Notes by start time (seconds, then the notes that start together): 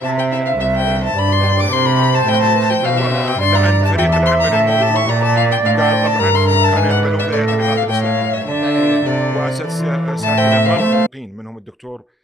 0.03 C3 E5 A5
0.17 C5 G5
0.31 E4 E5
0.46 C5 F5
0.59 C2 C4 E5
0.73 C5 G5
0.87 B4
1.01 C5 A5
1.14 G2 D5
1.18 B5
1.28 D5 C6
1.43 G4
1.57 D5 D6
1.71 C3 C5 C6
1.85 C5 B5
1.99 G4
2.13 C5 A5
2.27 A2 E4 G5
2.41 C5 A5
2.55 B4
2.70 C5 G5
2.83 B2 E5 F5
2.97 G4 E5
3.11 C5
3.25 E5 G5
3.38 G2 D5 C6
3.52 D5 A#5
3.67 G4
3.80 D5
3.85 A5
3.95 E2 E4 E5 G5
4.09 D5 A5
4.22 C5 C6
4.37 D5 A#5
4.51 A2 A5
4.66 C#5 G5
4.80 G4 A5
4.94 C#5 C#6
5.08 A#2 D5 A#5
5.22 D5 A5
5.37 F4 F5
5.51 D5 G5
5.63 A2 D4 F5
5.79 D5 G5
5.93 C5
6.06 D5 A5
6.19 G2 A#4 A#5
6.34 E5 C6
6.48 E4 A#5
6.62 E5 A5
6.76 G#2 B4 G#5
6.90 D5 F#5
7.05 E4
7.19 D5 E5
7.32 A2 A4 D5
7.47 D5 E5
7.60 F4 G5
7.75 D5 F5
7.89 A2 C#5 G5
8.03 C#5 F5
8.18 E4
8.33 C#5 E5
8.47 D3 D5 E5
8.62 D5
8.78 F4
8.91 D5
9.06 C3 A3 D5
9.20 D5
9.35 C5
9.50 D5
9.64 E3 A4
9.79 F4
9.94 D5
10.08 A4
10.23 A2 E5 A5
10.37 C5 G5
10.52 E4 E5
10.65 C5 F5
10.78 A3 C5 E5
10.93 C5 F5